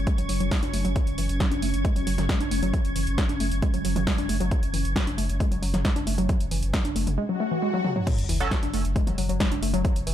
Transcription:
Already playing: F#3 C#4
0.07 G#3, kick, closed hi-hat
0.18 F#1 F#3, closed hi-hat
0.29 F#1 F#3, open hi-hat
0.40 F#1 F#3, closed hi-hat
0.51 G#3, kick, snare, open hi-hat
0.63 F#1 D4, closed hi-hat
0.74 F#1 A3, open hi-hat
0.85 F#1 F#3, closed hi-hat
0.96 F#3, kick, closed hi-hat
1.07 F#1, closed hi-hat
1.18 F#1 E3, open hi-hat
1.29 F#1, closed hi-hat
1.40 F#3, kick, snare, closed hi-hat
1.51 F#1 D4, closed hi-hat
1.62 F#1 A3, open hi-hat
1.74 F#1, closed hi-hat
1.85 G#3, kick, closed hi-hat
1.96 F#1 F#3, closed hi-hat
2.07 F#1 F#3, open hi-hat
2.18 F#1 F#3, snare, closed hi-hat, mid tom
2.29 G#3, kick, snare, closed hi-hat
2.40 F#1 D4, closed hi-hat
2.51 F#1 A3, open hi-hat
2.63 F#1 F#3, closed hi-hat
2.73 F#3, kick, closed hi-hat
2.85 F#1, closed hi-hat
2.96 F#1 E3, open hi-hat
3.07 F#1, closed hi-hat
3.18 F#3, kick, snare, closed hi-hat
3.29 F#1 D4, closed hi-hat
3.40 F#1 A3, open hi-hat
3.52 F#1, closed hi-hat
3.62 G#3, kick, closed hi-hat
3.74 F#1 F#3, closed hi-hat
3.85 F#1 F#3, open hi-hat
3.96 F#1 F#3, closed hi-hat, mid tom
4.07 G#3, kick, snare, open hi-hat
4.18 F#1 D4, closed hi-hat
4.29 F#1 A3, open hi-hat
4.40 F#1 F#3, closed hi-hat
4.51 F#3, kick, closed hi-hat
4.63 F#1, closed hi-hat
4.73 F#1 E3, open hi-hat
4.85 F#1, closed hi-hat
4.96 F#3, kick, snare, closed hi-hat
5.07 F#1 D4, closed hi-hat
5.18 F#1 A3, open hi-hat
5.29 F#1, closed hi-hat
5.40 G#3, kick, closed hi-hat
5.51 F#1 F#3, closed hi-hat
5.62 F#1 F#3, open hi-hat
5.74 F#1 F#3, snare, closed hi-hat, mid tom
5.85 G#3, kick, snare, closed hi-hat
5.96 F#1 D4, closed hi-hat
6.07 F#1 A3, open hi-hat
6.18 F#1 F#3, closed hi-hat
6.29 F#3, kick, closed hi-hat
6.40 F#1, closed hi-hat
6.51 F#1 E3, open hi-hat
6.63 F#1, closed hi-hat
6.74 F#3, kick, snare, closed hi-hat
6.85 F#1 D4, closed hi-hat
6.96 F#1 A3, open hi-hat
7.07 F#1, closed hi-hat, mid tom
7.18 G#3, swell
7.29 F#3
7.40 A3
7.51 E3
7.62 G#3
7.74 F#3, high tom
7.85 F#3, mid tom
7.96 F#3, mid tom
8.07 F#3 C#4, kick, closed hi-hat, crash, sub drop
8.18 F#1, closed hi-hat
8.29 F#1 E3, open hi-hat
8.40 F#1 F#3 C#4 A4, closed hi-hat
8.51 F#3, kick, snare, closed hi-hat
8.63 F#1 D4, closed hi-hat
8.74 F#1 A3, open hi-hat
8.85 F#1, closed hi-hat
8.96 G#3, kick, closed hi-hat
9.07 F#1 F#3, closed hi-hat, mid tom
9.18 F#1 F#3, open hi-hat
9.29 F#1 F#3, closed hi-hat
9.40 G#3, kick, snare, closed hi-hat
9.52 F#1 D4, closed hi-hat
9.63 F#1 A3, open hi-hat
9.74 F#1 F#3, closed hi-hat
9.85 F#3, kick, closed hi-hat
9.96 F#1, closed hi-hat
10.07 F#1 E3, open hi-hat

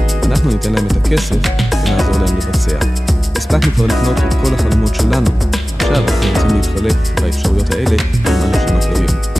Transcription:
Already playing: G#1 B3 D#4 F#4 G#4 D#5
0.09 shaker
0.23 G#1, shaker
0.35 kick, shaker
0.50 shaker
0.63 F#1, shaker
0.77 cross-stick, shaker
0.90 F#1, kick, shaker
1.04 G#1, shaker
1.17 cross-stick, snare, shaker
1.32 F#1, shaker
1.45 C#5 F#5, kick, clap, shaker
1.59 snare, mid tom, shaker
1.72 G#1 D#5 G#5, cross-stick, open hi-hat, shaker
1.86 C#5 F#5, snare, shaker
1.97 C#2 C#4 E4 F#4 B4 D#5, kick, shaker
2.13 kick, shaker
2.27 shaker
2.41 shaker
2.54 kick, shaker
2.69 shaker
2.81 B1, cross-stick, shaker
2.96 shaker
3.08 C#2, kick, shaker
3.23 shaker
3.35 cross-stick, shaker
3.50 C#2, shaker
3.63 kick, clap, shaker
3.77 mid tom, shaker
3.88 B1 C#4 E4 F#4 B4 D#5, cross-stick, open hi-hat, shaker
4.04 shaker
4.15 C#2 C#4 D#4 F#4 B4 C#5, kick, shaker
4.23 E4
4.31 kick, shaker
4.45 shaker
4.59 C#2, shaker
4.72 kick, shaker
4.86 shaker
4.99 B1, shaker
5.13 cross-stick, shaker
5.26 B1, kick, shaker
5.41 C#2, shaker
5.53 cross-stick, snare, shaker
5.68 G#1, shaker
5.79 B3 F4 G#4 A#4 D5, kick, clap, shaker
5.95 snare, mid tom, shaker
6.07 A#1 B3 F4 G#4 A#4 E5, cross-stick, open hi-hat, shaker
6.22 snare, shaker
6.34 D#2 C#4 D#4 F#4 A4 D#5, kick, shaker
6.49 kick, shaker
6.63 shaker
6.77 shaker
6.90 kick, shaker
7.05 shaker
7.17 C#2, cross-stick, shaker
7.32 shaker
7.44 D#2, kick, shaker
7.59 shaker
7.72 cross-stick, shaker
7.86 D#2, shaker
7.99 kick, clap, shaker
8.13 mid tom, shaker
8.24 C#2 C#4 D#4 F#4 A4 C#5, cross-stick, open hi-hat, shaker
8.40 shaker
8.52 G#1 B3 D#4 F#4 G#4 D#5, kick, shaker
8.67 kick, shaker
8.82 shaker
8.95 G#1, shaker
9.08 kick, shaker
9.23 shaker

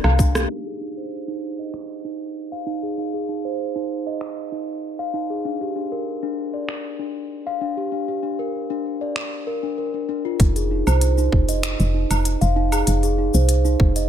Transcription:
0.04 C2 F5, cross-stick, low woodblock
0.19 D4, kick, cabasa
0.35 G4, cross-stick, cabasa
0.50 D#4
0.66 G#4
0.81 D#4
0.97 C5
1.28 D#4
1.59 D#5
1.74 finger snap
2.05 D#4
2.52 F5
2.66 D#4
2.83 G#4
2.98 D#4
3.14 G#4
3.29 D#4
3.45 C5
3.76 D#4
4.07 D#5
4.21 finger snap
4.52 D#4
4.99 F5
5.14 D#4
5.30 G#4
5.45 D4
5.61 G4
5.76 D4
5.92 A#4
6.23 D4
6.54 D5
6.69 finger snap
6.99 D4
7.47 F5
7.61 D4
7.77 G4
7.92 D4
8.08 G4
8.23 D4
8.39 A#4
8.70 D4
9.01 D5
9.16 finger snap
9.47 A#4
9.63 D4
9.78 A#4
9.94 D4
10.09 D4
10.25 F4
10.40 F1 D#4, kick, closed hi-hat, cabasa
10.56 G#4, closed hi-hat, cabasa
10.71 D#4
10.87 C2 C5, cabasa, low woodblock
11.01 closed hi-hat, cabasa
11.18 D#4, cabasa
11.32 F1, kick
11.49 D#5, closed hi-hat, cabasa
11.63 finger snap, closed hi-hat, cabasa
11.80 F1, closed hi-hat, cabasa
11.94 D#4
12.10 F1, closed hi-hat, cabasa, low woodblock
12.25 closed hi-hat, cabasa
12.41 F1 F5, closed hi-hat, cabasa
12.56 D#4
12.72 G#4, closed hi-hat, cabasa, low woodblock
12.87 F1 D#4, closed hi-hat, cabasa
13.03 G#4, closed hi-hat, cabasa
13.18 D#4
13.34 C2 C5, cabasa
13.49 closed hi-hat, cabasa
13.65 D#4, cabasa
13.80 F1, kick
13.96 D#5, closed hi-hat, cabasa

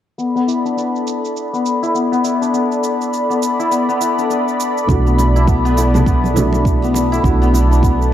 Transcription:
0.18 B3 A4 D5 B5, cabasa
0.35 B3, cabasa
0.47 E4, cabasa
0.65 D4, cabasa
0.77 B3, cabasa
0.96 cabasa
1.07 cabasa
1.25 cabasa
1.37 cabasa
1.53 B3, cabasa
1.66 cabasa
1.83 E4, cabasa
1.95 B3, cabasa
2.12 B3, cabasa
2.24 E4, cabasa
2.42 D4, cabasa
2.54 B3, cabasa
2.72 cabasa
2.84 cabasa
3.01 cabasa
3.13 cabasa
3.30 B3, cabasa
3.42 cabasa
3.59 E4, cabasa
3.71 B3, cabasa
3.89 B3, cabasa
4.01 E4, cabasa
4.18 D4, cabasa
4.30 B3, cabasa
4.48 cabasa
4.60 cabasa
4.78 cabasa
4.87 B1 E3 A3 D4 F#4, kick, cabasa
5.06 B3, cabasa
5.18 muted conga, cabasa
5.36 E4, cabasa
5.47 B3, kick, high conga, cabasa
5.65 B3, cabasa
5.77 E4, muted conga, cabasa
5.94 D4, high conga, low conga, cabasa
6.06 B3, kick, cabasa
6.24 high conga, cabasa
6.34 E3 A3 D4, high conga, low conga, cabasa
6.38 F#4
6.53 muted conga, cabasa
6.65 kick, cabasa
6.82 B3, muted conga, cabasa
6.94 muted conga, cabasa
7.12 E4, cabasa
7.23 B1 E3 A3 B3 D4 F#4, kick, cabasa
7.42 B3, cabasa
7.54 E4, muted conga, cabasa
7.71 D4, cabasa
7.83 B3, kick, high conga, cabasa
8.02 cabasa

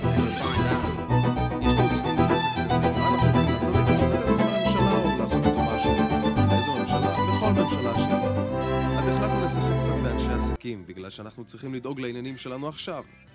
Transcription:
Already playing: E5
0.02 E1 E2 B3 E4 G4 B4
0.15 E2 B3 E4 G4 B4 G5
0.43 E2 B3 E4 G4 B4 C#6
0.56 E1 E2 B3 E4 G4 B4 B5
0.69 E2 B3 E4 G4 B4
0.82 E1 E2 B3 E4 G4 B5
0.96 E2 B3 E4 G4 B4
1.09 B1 B2 B3 D#4 F#4 B4 A5
1.23 B2 B3 D#4 F#4 B4 F#5
1.36 B1 B2 B3 D#4 A4 G5
1.50 B2 B3 D#4 F#4 B4
1.63 B1 B2 B3 D#4 F#4 B4 A5
1.77 B2 B3 D#4 F#4 B4 G5
1.90 B1 B2 B3 D#4 A4
2.03 B2 B3 D#4 F#4 B4 A5
2.17 E1 E2 B3 E4 G4 B4 G5
2.30 E2 B3 E4 G4 B4 A5
2.56 E2 B3 E4 G4 B4 G5
2.69 E1 E2 B3 E4 G4 B4 F#5
2.82 E2 B3 E4 G4 B4 G5
2.94 E1 E2 B3 E4 G4 B5
3.08 E2 B3 E4 G4 B4
3.20 E1 E2 B3 E4 G4 B4 G5
3.34 E2 B3 E4 G4 B4 A5
3.47 E1 E2 B3 E4 G4 B5
3.59 E2 B3 E4 G4 B4
3.72 E1 E2 B3 E4 G4 B4 G5
3.86 E2 B3 E4 G4 B4
3.99 E1 E2 B3 E4 G4 C5
4.12 E2 B3 E4 G4 B4
4.25 C2 A3 E4 A4 C5
4.38 C2 A3 E4 A4 C5 E5
4.65 C2 A3 E4 A4 C5 B5
4.78 C2 A3 E4 A4 C5 A5
4.90 C2 A3 E4 A4 C5
5.04 C2 A3 E4 A4 A5
5.17 C2 A3 E4 A4 C5
5.29 D2 A3 D4 A4 C5 G5
5.42 D2 A3 D4 A4 C5 F#5
5.56 D2 A3 D4 F#4 A4 G5
5.70 D2 A3 D4 A4 C5
5.83 D2 A3 D4 A4 C5 A5
5.96 D2 A3 D4 A4 C5 G5
6.09 D2 A3 D4 F#4 A4
6.22 D2 A3 D4 A4 C5 A5
6.36 G1 G2 B3 D4 G4 D5 G5
6.49 G2 B3 D4 G4 D5 A5
6.76 G2 B3 D4 G4 D5 G5
6.89 G1 G2 B3 D4 G4 D5 F#5
7.02 G2 B3 D4 G4 D5 G5
7.16 G1 G2 B3 D4 B4 B5
7.29 G2 B3 D4 G4 D5
7.42 G1 G2 B3 D4 G4 D5 G5
7.56 G2 B3 D4 G4 D5 A5
7.69 G1 G2 B3 D4 B4 B5
7.82 G2 B3 D4 G4 D5
7.95 G1 G2 B3 D4 G4 D5 G5
8.09 G2 B3 D4 G4 D5
8.22 G1 G2 B3 D4 B4 C5
8.35 G2 B3 D4 G4 D5
8.49 C2 C3 C4 E4 G4 C5
8.62 E5
8.89 A5
9.02 C4 E4 G4 C5 G5
9.28 B3 G5
9.55 C2 C3 A3 E4 A4 C5 F#5
9.69 E5
9.98 D5
10.11 A3 E4 A4 C5 E5
10.25 F#5
10.40 B4

